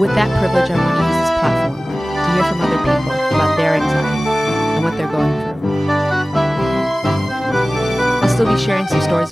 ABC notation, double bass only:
X:1
M:4/4
L:1/8
Q:1/4=129
K:G
V:1 name="Double bass" clef=bass
C,,3 C,, E,, z B,,, C,, | D,,3 D,, C,, z G,,, z | D,,3 A,,,3 D,, =F,,, | G,,,3 D,, C,, z G,,, A,,, |
B,,,3 B,,, C,, z G,,, z |]